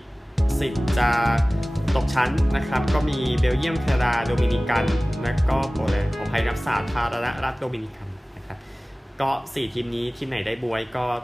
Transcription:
0.38 analog synth pad C#3 E3 G#3 E4 G#4, analog polysynth C#3 G#3 C#4 E4 G#4, kick, closed hi-hat
0.50 picked electric bass C#2, closed hi-hat
0.75 picked electric bass B1, analog polysynth C#3 G#3 C#4 E4 F#4, closed hi-hat
0.88 kick, snare, closed hi-hat
1.00 picked electric bass C#2, closed hi-hat
1.13 closed hi-hat
1.25 picked electric bass C#2, closed hi-hat
1.38 kick, closed hi-hat
1.50 picked electric bass G#1, closed hi-hat
1.63 closed hi-hat
1.75 picked electric bass G#1, closed hi-hat
1.88 kick, snare, closed hi-hat
2.01 picked electric bass C#2, closed hi-hat
2.13 closed hi-hat
2.26 picked electric bass C#2, closed hi-hat
2.38 analog polysynth C#3 G#3 C#4 E4 G#4, analog synth pad F#4, kick, closed hi-hat
2.51 picked electric bass C#2, closed hi-hat
2.76 picked electric bass C#2, analog polysynth C#3 G#3 C#4 E4 F#4, closed hi-hat
2.88 kick, snare, closed hi-hat
3.00 picked electric bass C#2, closed hi-hat
3.13 closed hi-hat
3.25 picked electric bass C#2, closed hi-hat
3.38 kick, closed hi-hat
3.51 picked electric bass C#2, closed hi-hat
3.63 closed hi-hat
3.76 picked electric bass C#2, closed hi-hat
3.88 kick, snare, closed hi-hat
4.01 picked electric bass B1, closed hi-hat
4.13 closed hi-hat
4.26 picked electric bass B1, closed hi-hat
4.38 analog polysynth G#2 G#3 B3 D#4 G#4, analog synth pad B2 D#3 D#4, alto saxophone B4, kick, closed hi-hat
4.51 picked electric bass G#1, closed hi-hat
4.75 picked electric bass F#1, analog polysynth G#2 G#3 B3 D#4 F#4, alto saxophone B4, closed hi-hat
4.88 kick, snare, closed hi-hat
5.01 picked electric bass G#1, closed hi-hat
5.13 closed hi-hat
5.25 picked electric bass G#1, closed hi-hat
5.38 kick, closed hi-hat
5.50 picked electric bass D#2, closed hi-hat
5.63 closed hi-hat
5.75 picked electric bass D#2, closed hi-hat
5.88 alto saxophone B4, kick, snare, closed hi-hat
6.01 picked electric bass G#1, closed hi-hat
6.13 alto saxophone G#4, closed hi-hat
6.26 picked electric bass G#1, closed hi-hat
6.38 analog synth pad E3 F#3 A3 C#4 F#4, analog polysynth A3 C#4 E4 F#4, alto saxophone A4, kick, closed hi-hat
6.50 picked electric bass F#1, closed hi-hat
6.63 closed hi-hat
6.75 picked electric bass F#1, analog polysynth A3 C#4 E4 F#4, alto saxophone A4, closed hi-hat
6.88 kick, snare, closed hi-hat
7.00 picked electric bass F#1, closed hi-hat
7.13 closed hi-hat
7.25 picked electric bass F#1, closed hi-hat
7.38 kick, closed hi-hat
7.50 picked electric bass F#1, closed hi-hat
7.63 analog polysynth A3 C#4 E4 F#4, closed hi-hat
7.75 picked electric bass F#1, closed hi-hat
7.88 alto saxophone B4, kick, snare, closed hi-hat
8.00 picked electric bass F#1, closed hi-hat
8.13 alto saxophone C#5, closed hi-hat
8.25 picked electric bass F#2, closed hi-hat

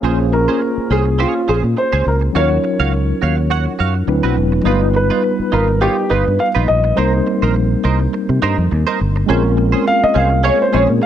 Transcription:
Already playing: tine electric piano F5
0.01 fingered electric bass A#1, tine electric piano A#3 C#4 F4 G#4, clean electric guitar C#4 G#4 C5
0.06 tine electric piano C5
0.20 muted clean electric guitar stroke
0.33 vibraphone C#4, grand piano A#4, muted clean electric guitar stroke
0.48 clean electric guitar C#4 G#4 C5
0.61 muted clean electric guitar stroke
0.78 muted fingered electric bass stroke
0.90 fingered electric bass C2, clean electric guitar C#4 G#4 C5, grand piano G#4
1.06 muted clean electric guitar stroke
1.19 clean electric guitar C#4 G#4 C#5, grand piano F4
1.35 muted clean electric guitar stroke
1.48 fingered electric bass A#1, clean electric guitar C#4 G#4 C5, grand piano G#4
1.63 fingered electric bass A#2, muted clean electric guitar stroke
1.77 grand piano C5, muted clean electric guitar stroke
1.93 fingered electric bass C#2, clean electric guitar C#4 G#4 C5
2.06 fingered electric bass C#2, grand piano A#4, muted clean electric guitar stroke
2.21 muted clean electric guitar stroke
2.33 fingered electric bass D#2, tine electric piano F#3 C#4 D#4 F4, clean electric guitar F#4 C#5 F5, grand piano C#5
2.37 tine electric piano A#4
2.51 muted clean electric guitar stroke
2.64 muted clean electric guitar stroke
2.80 fingered electric bass C#2, clean electric guitar F#4 C#5 F5
2.93 muted clean electric guitar stroke
3.22 fingered electric bass D#2, clean electric guitar F#4 C#5 F5
3.37 muted clean electric guitar stroke
3.50 clean electric guitar F#4 C#5 F#5
3.66 muted clean electric guitar stroke
3.79 fingered electric bass F#2, clean electric guitar F#4 C#5 F5
3.94 muted clean electric guitar stroke
4.07 fingered electric bass D2, tine electric piano F#3 C4 D4 E4 B4, vibraphone A3, muted clean electric guitar stroke
4.23 fingered electric bass B1, clean electric guitar C4 F#4 B4
4.37 fingered electric bass E1, muted clean electric guitar stroke
4.52 muted clean electric guitar stroke
4.63 fingered electric bass G1, tine electric piano G3 B3 D#4 F4, clean electric guitar D#4 F4 B4
4.68 tine electric piano B4
4.81 muted clean electric guitar stroke
4.94 grand piano B4, muted clean electric guitar stroke
5.10 clean electric guitar D#4 F4 B4
5.23 muted clean electric guitar stroke
5.40 muted fingered electric bass stroke
5.52 fingered electric bass G#1, clean electric guitar D#4 F4 B4, grand piano A#4
5.68 muted clean electric guitar stroke
5.81 clean electric guitar D#4 F4 C#5, grand piano G4
5.97 muted clean electric guitar stroke
6.10 fingered electric bass G1, clean electric guitar D#4 F4 B4, grand piano B4
6.25 fingered electric bass G2, muted clean electric guitar stroke
6.39 grand piano F5, muted clean electric guitar stroke
6.55 fingered electric bass A#1, clean electric guitar D#4 F4 B4
6.68 fingered electric bass A#1, grand piano D#5, muted clean electric guitar stroke
6.84 muted clean electric guitar stroke
6.95 fingered electric bass C2, tine electric piano G3 A#3 C4 D#4, clean electric guitar D#4 A#4 C5, grand piano C5
6.99 tine electric piano A#4
7.13 muted clean electric guitar stroke
7.27 muted clean electric guitar stroke
7.42 fingered electric bass A#1, clean electric guitar D#4 A#4 C5
7.56 muted clean electric guitar stroke
7.84 fingered electric bass C2, clean electric guitar D#4 A#4 C5
8.00 muted clean electric guitar stroke
8.13 muted clean electric guitar stroke
8.29 fingered electric bass C3, muted clean electric guitar stroke
8.42 fingered electric bass G2, clean electric guitar D#4 A#4 C5
8.58 fingered electric bass F2, muted clean electric guitar stroke
8.71 fingered electric bass D#2, muted clean electric guitar stroke
8.87 clean electric guitar D#4 A#4 C5
9.00 fingered electric bass G1, muted clean electric guitar stroke
9.16 muted clean electric guitar stroke
9.26 fingered electric bass A#1, tine electric piano G#3 C4 C#4 F4, tonewheel organ G#3 A#3, clean electric guitar C#4 G#4 C5
9.31 tine electric piano A#4
9.44 muted clean electric guitar stroke
9.57 muted clean electric guitar stroke
9.72 clean electric guitar C#4 G#4 C5
9.86 grand piano F5, muted clean electric guitar stroke
10.04 grand piano D#5, muted fingered electric bass stroke
10.14 fingered electric bass C2, clean electric guitar C#4 G#4 C5, grand piano F5
10.30 muted clean electric guitar stroke
10.44 clean electric guitar C#4 G#4 C#5, grand piano C#5
10.60 grand piano C5, muted clean electric guitar stroke
10.73 fingered electric bass A#1, tine electric piano G#3 C4 C#4 F4 G#4, clean electric guitar C#4 G#4 C5, grand piano C#5
10.88 fingered electric bass A#2, muted clean electric guitar stroke
11.02 muted clean electric guitar stroke

